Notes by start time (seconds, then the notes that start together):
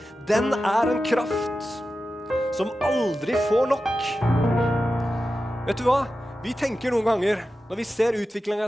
Already playing: D#3 G4 A#4
0.34 G#3
0.83 D#4
1.30 G#4
2.30 C5
2.81 D5
3.33 G#4 D#5
3.86 G5
4.22 A#1
4.29 F2
4.36 D3
4.43 A#3
4.50 F4
4.57 A#4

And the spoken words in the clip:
Den er en kraft som aldri får nok. Vet du hva? Vi tenker noen ganger når vi ser utviklinga